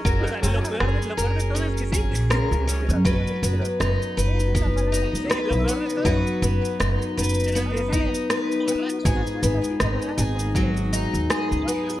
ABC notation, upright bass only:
X:1
M:4/4
L:1/16
Q:"Swing 16ths" 1/4=80
K:Cblyd
V:1 name="Upright bass" clef=bass
G,,, z G,,, z G,,, z G,,,4- G,,, B,,, z D,,2 G,, | ^F,,, z F,,, z F,,, z F,,,4- F,,, D,, z =B,,, z2 | ^F,,, z F,,, z F,,, z F,,,4- F,,, z4 z | A,,, z A,,, z A,,, z A,,,4- A,,, E,, z D,, z2 |]